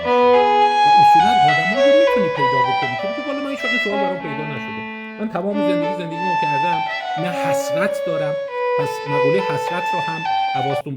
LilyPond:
\new Staff \with { instrumentName = "Violin" } { \time 3/4 \key a \mixolydian \tempo 4 = 101 b8 gis'8 gis''4 fis''8 e''8 | cis''8 b'8 b''8 g''16 e''16 d''4 | e''8 cis'8 a4. r8 | d'8 a'8 a''4 g''16 e''16 fis''16 d''16 |
cis'16 cis''16 d''8 cis''4 b'8 a'8 | b'8 a'8 a''4 g''8 fis''16 d''16 | }